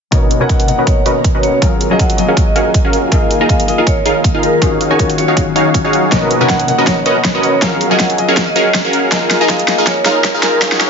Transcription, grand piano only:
0.11 B2 A#3 D#4 C#5
0.40 B2 A#3 D#4 F#5
0.67 B2 A#3 D#4 F#5
1.61 F#3 F4 G#4 A#4
1.90 F#3 F4 G#4 D#5
2.17 F#3 F4 G#4 D#5
3.11 A#3 F4 G#4 D#5
3.40 A#3 F4 G#4 D#5
3.67 A#3 F4 G#4 D#5
4.61 D#3 C#4 F4 F#4 G#4
4.90 D#3 C#4 F4 F#4 C#5
5.17 D#3 C#4 F4 F#4 C#5
6.11 B2 A#3 D#4 C#5
6.40 B2 A#3 D#4 F#5
6.67 B2 A#3 D#4 F#5
7.61 F#3 F4 G#4 A#4
7.90 F#3 F4 G#4 D#5
8.17 F#3 F4 G#4 D#5
9.11 A#3 F4 G#4 D#5
9.40 A#3 F4 G#4 D#5
9.67 A#3 F4 G#4 D#5
10.61 D#3 C#4 F4 F#4 G#4

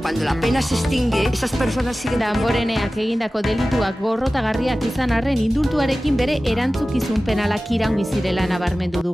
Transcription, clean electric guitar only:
0.43 F#4
0.85 D4
1.26 F#4
1.67 D4
2.07 G#3 C4 E4
2.35 G#3 C4 E4
2.49 G#3 C4 E4
2.77 G#3 C4 E4
3.44 G#3 C4 E4
3.58 G#3 C4 E4
3.72 G#3 C4 E4

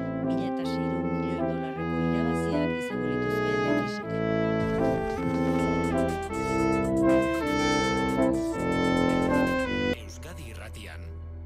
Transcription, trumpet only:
Already playing: E4
0.23 G4
0.64 A4
1.02 A4
1.40 G4
1.77 G#4
2.52 B4
2.91 G#4
4.03 E4
4.79 G4
5.17 A4
5.53 A4
5.92 G4
6.30 A4
7.03 C5
7.41 A4
8.54 A4
9.29 C5
9.65 B4

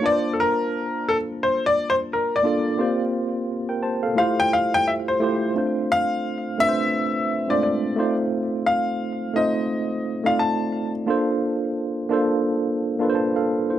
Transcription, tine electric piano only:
0.01 A#3 D4 F4 A5
0.05 B4
0.12 C5
2.43 A#3 D4 F4 A4
2.47 D5
2.77 A#3 C4 F4 G4 C5
3.69 A#4 G5
3.83 C5 A5
4.03 A4 F5
4.15 A3 E4 F4 G4
4.20 C5
5.20 A3 E4 F4 G4
5.24 C5
5.54 A3 C4 D4 F4 C5
6.58 A3 C4 D4 F4 B4
6.68 C5
7.47 G#3 C4 D4 F4 C5
7.54 A3
7.96 A3 C4 D#4 F4 C5
9.34 A3 C4 D#4 F4 C5
10.24 A3 C4 D#4 F4
10.28 D5
11.06 A#3 D4 F4 A4 C5
12.09 A#3 D4 F4 A4
12.13 C5
12.99 A#3 D4 F4 A4 B4
13.10 C5
13.15 C5 A5
13.36 A4 F5
13.70 E4 C5

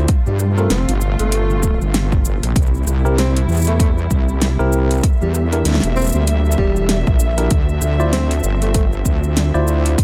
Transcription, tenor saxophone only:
0.27 G3
0.39 G3
0.58 A3
0.70 C4
1.19 A3
3.18 C4
3.67 A3
3.80 A3
5.21 G3
5.34 G3
5.96 C4
6.14 C4
6.58 G3
8.13 C4
8.62 A3
8.74 A3

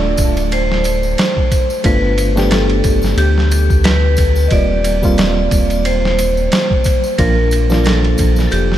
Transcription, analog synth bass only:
Already playing: D1
0.19 D1
1.85 G1
2.85 G1
3.17 D2
4.51 D#1
5.52 D#1
7.19 A#1
8.19 A#1
8.52 F1

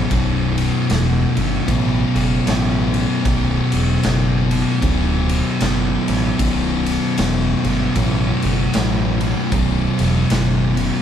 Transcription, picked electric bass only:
0.11 B0
0.90 E1
1.37 G1
1.68 A1
2.15 F#1
2.47 A1
3.25 B0
3.73 E1
4.05 F#1
4.82 D1
5.61 F#1
6.08 A1
6.39 B0
7.18 E1
7.64 G1
7.96 A1
8.44 F#1
8.75 A1
9.52 B0
9.99 E1
10.31 F#1

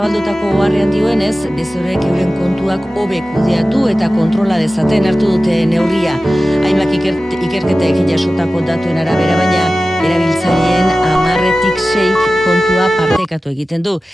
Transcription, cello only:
0.02 E4
0.51 D4
1.47 B3
1.95 C#4
2.88 B3
3.36 A3
4.82 A3
5.79 E4
6.24 D4
7.18 B3
7.63 C#4
8.62 B3
9.08 F#4
10.00 E4
10.45 F#4
11.35 B4
11.79 A4
13.10 G#4

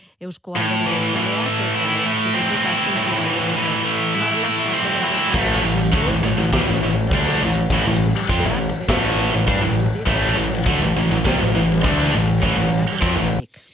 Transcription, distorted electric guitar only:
0.56 A2
0.86 E3
1.16 E3
1.46 A3
1.75 E4
2.05 A3
2.34 C4
2.65 E4
2.95 A2
3.25 E3
3.56 E3
3.85 A3
4.14 E4
4.44 A3
4.73 C4
5.03 E4
5.34 A2 E3 A3
5.63 A2 E3
5.92 D3 A3
6.07 A2 E3
6.23 A2 E3
6.37 A2 E3
6.53 C3 G3
6.67 A2 E3
6.83 A2 E3
7.13 D3 A3 D4
7.42 A2 E3
7.71 A2 E3
7.86 A2 E3
8.30 F3 C4
8.45 A2 E3
8.89 A2 E3 A3
9.33 A2 E3
9.47 G3 D4
9.61 A2 E3
10.06 A2 E3 A3
10.36 A2 E3
10.66 D3 A3
10.81 A2 E3
10.97 A2 E3
11.11 A2 E3
11.25 C3 G3
11.40 A2 E3
11.55 A2 E3
11.84 D3 A3 D4
12.13 A2 E3
12.42 A2 E3
12.57 A2 E3
13.02 F3 C4
13.17 A2 E3

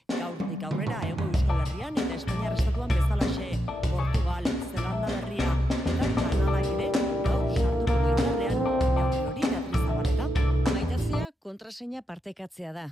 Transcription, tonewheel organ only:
6.32 A#2 D3 E3 A3
6.63 A#2 D3 E3 A#3
7.10 A#2 D3 E3 A#3
7.25 A#2 D3 E3 A#3
7.72 A#2 D3 E3 A4
9.74 A#2 D3 E3 A3
10.98 A#2 D3 E3 G3

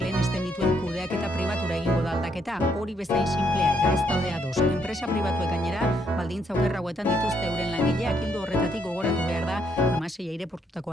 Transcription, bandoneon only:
0.12 B3 D#4 F#4
0.62 B3 D#4 F#4
1.11 B3 E4 G#4
1.86 B3 E4 G#4
2.11 A3 C#4 G4
2.60 A3 C#4 G4
3.09 A#3 E4 F#4
3.84 A#3 E4 F#4
4.08 B3 D4 F#4
4.57 B3 D4 F#4
5.07 B3 E4 A4
5.81 B3 E4 A4
6.06 G#3 E4 F#4
6.55 G#3 E4 F#4
7.05 A3 C#4 E4
7.79 A3 C#4 E4
8.04 F#3 D4 E4
8.54 F#3 D4 E4
9.03 G#3 B3 E4
9.77 G#3 B3 E4

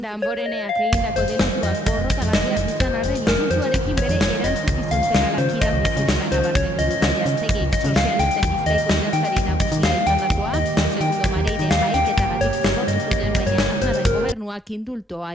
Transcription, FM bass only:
0.93 F1
1.16 F1
1.40 F1
1.63 F2
1.98 F1
2.22 F2
2.33 F1
2.57 F1
2.80 F1
3.04 F1
3.27 F1
3.51 F2
3.86 F1
4.09 F2
4.21 F1
4.44 F1
4.68 C#2
4.91 C#2
5.15 C#2
5.38 C#3
5.73 C#2
5.97 C#3
6.08 C#2
6.32 C#2
6.55 C#2
6.79 C#2
7.02 C#2
7.26 C#3
7.61 C#2
7.84 C#3
7.96 C#2
8.19 C#2
8.43 D#2
8.66 D#2
8.90 D#2
9.13 D#3
9.48 D#2
9.72 D#3
9.83 D#2
10.07 D#2
10.30 D#2
10.54 D#2
10.77 D#2
11.01 D#3
11.36 D#2
11.59 D#3
11.71 D#2
11.94 D#2
12.18 G1
12.41 G1
12.64 G1
12.88 G2
13.23 G1
13.46 G2
13.58 G1
13.82 G1
14.05 G1
14.29 G1

